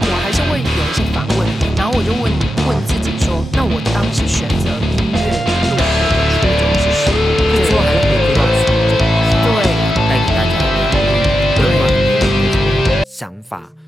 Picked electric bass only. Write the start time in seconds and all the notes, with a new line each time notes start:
0.01 F1
0.33 F1
0.65 D1
0.97 D1
1.29 A1
1.61 D1
1.93 F1
2.25 D1
2.57 D2
2.89 D1
3.21 D1
3.53 D1
3.86 A1
4.18 D1
4.50 F1
4.81 D1
5.14 E1
5.46 F1
5.78 D1
6.10 D1
6.42 D1
7.06 D1
7.38 D1
7.71 D1
8.03 G#1
8.36 A1
8.68 A1
9.00 A1
9.64 A1
9.95 A1
10.27 F1
10.60 G1
10.93 G1
11.24 G1
11.56 G1
12.21 G1
12.53 G1
12.85 G1